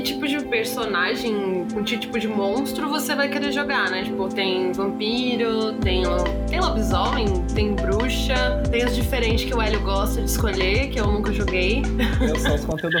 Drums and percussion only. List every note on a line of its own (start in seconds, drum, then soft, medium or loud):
0.39 cabasa medium
0.82 cabasa medium
1.26 cabasa medium
1.69 cabasa medium
2.13 cabasa medium
2.56 cabasa medium
3.00 cabasa medium
3.43 cabasa medium
3.87 cabasa medium
4.30 cabasa medium
4.74 cabasa medium
5.17 cabasa medium
5.61 cabasa medium
5.82 kick loud
6.04 cabasa medium
6.18 shaker medium
6.26 cross-stick loud
6.48 cabasa medium
6.62 shaker medium
6.91 kick loud
6.91 cabasa medium
7.05 cross-stick medium
7.05 shaker medium
7.13 cross-stick loud
7.27 kick loud
7.27 shaker soft
7.35 cabasa medium
7.49 shaker medium
7.56 kick loud
7.78 cross-stick medium
7.78 cabasa medium
7.92 kick medium
7.92 shaker medium
8.00 cross-stick loud
8.22 cabasa medium
8.36 cross-stick medium
8.36 shaker medium
8.65 kick loud
8.65 cabasa medium
8.79 shaker medium
8.87 cross-stick loud
9.01 kick loud
9.01 shaker soft
9.09 cabasa medium
9.23 shaker medium
9.30 kick loud
9.52 cabasa medium
9.66 shaker medium
9.74 cross-stick loud
9.96 cabasa medium
10.10 shaker medium
10.39 kick loud
10.39 cabasa medium
10.53 cross-stick medium
10.53 shaker medium
10.61 cross-stick loud
10.75 kick loud
10.75 shaker soft
10.83 cabasa medium
10.97 shaker medium
11.04 kick loud
11.26 cross-stick medium
11.26 cabasa medium
11.40 kick medium
11.40 shaker medium
11.48 cross-stick loud
11.62 shaker soft
11.70 cabasa medium
11.84 cross-stick medium
11.84 shaker medium
12.13 kick loud
12.13 cabasa medium
12.27 shaker medium
12.35 cross-stick loud
12.49 kick loud
12.49 shaker soft
12.57 cabasa medium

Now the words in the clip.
tipo de personagem, com que tipo de monstro você vai querer jogar, né? Tipo, tem vampiro, tem, tem lobisomem, tem bruxa, tem os diferentes que o Hélio gosta de escolher, que eu nunca joguei. Eu só os conteúdo